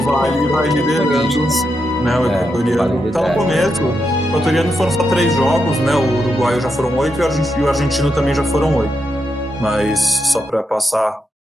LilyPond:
<<
  \new Staff \with { instrumentName = "Violin section" } { \time 4/4 \key b \mixolydian \tempo 4 = 72 b''2.~ b''8 r8 | \key cis \minor cis''4 gis''8 fis''8 ais''4 dis''4 | cis''2. gis''4 | }
  \new Staff \with { instrumentName = "Violin section" } { \time 4/4 \key b \mixolydian b'2.~ b'8 r8 | \key cis \minor cis'4 gis'8 fis'8 ais'4 dis'4 | cis'2. r4 | }
  \new Staff \with { instrumentName = "Viola section" } { \clef bass \time 4/4 \key b \mixolydian << { b4 b4 dis'8 cis'8 b4 | \key cis \minor a4 b4 bis2 | cis'2.~ cis'8. r16 | } \\ { fis8 fis8 gis8 fis2~ fis8 | fis8 e8 dis4 dis8 eis8 fis8 gis8 | e2.~ e8. r16 | } >> }
  \new Staff \with { instrumentName = "Cello section" } { \clef bass \time 4/4 \key b \mixolydian b2.~ b8 r8 | \key cis \minor cis4 gis8 fis8 ais4 dis4 | cis2. r4 | }
  \new Staff \with { instrumentName = "Double bass section" } { \clef bass \time 4/4 \key b \mixolydian dis,1 | \key cis \minor fis,,2 g,,4 gis,,4 | cis,2.~ cis,8. r16 | }
>>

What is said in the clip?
O Vale vai liderando. Né, o é, equatoriano está no começo. O equatoriano foram só três jogos, né? O uruguaio já foram oito e o argentino também já foram oito. Mas só para passar